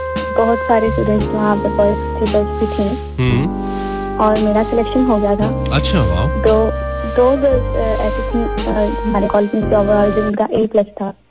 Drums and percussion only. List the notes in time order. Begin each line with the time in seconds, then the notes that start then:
0.16 brush sweep, snare, hi-hat pedal
1.20 brush sweep, snare
2.26 brush sweep, snare, hi-hat pedal
3.30 brush sweep
4.35 brush sweep, snare, hi-hat pedal
5.42 brush sweep, snare
6.47 brush sweep, snare, hi-hat pedal
7.52 brush sweep
8.57 brush sweep, snare, hi-hat pedal
9.63 brush sweep